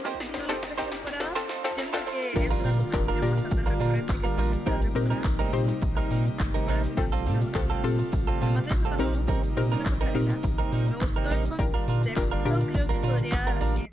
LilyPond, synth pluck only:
\new Staff \with { instrumentName = "Synth pluck" } { \time 4/4 \key bes \major \tempo 4 = 104 <c' ees' g'>8 r16 <c' ees' a'>16 r16 <c' ees' g'>8. <c' f' a'>16 <c' f' a'>16 r16 <c' f' a'>16 r16 <c' f' a'>8 r16 | <d' f' g' bes'>8. r16 <d' f' g' bes'>16 r16 <d' f' g' bes'>4. r4 | <c' ees' g' bes'>16 r16 <c' ees' g' bes'>8. r16 <c' ees' g' c''>4. r4 | <c' f' g' a'>8. r16 <c' f' g' a'>16 r16 <c' f' g' a'>4. r8 <c' ees' g' bes'>8~ |
<c' ees' g' bes'>16 r16 <c' ees' g' bes'>8. r16 <c' ees' g' bes'>4. r4 | <d' f' g' bes'>8. r16 <d' f' g' bes'>16 r16 <d' f' g' bes'>4. r4 | }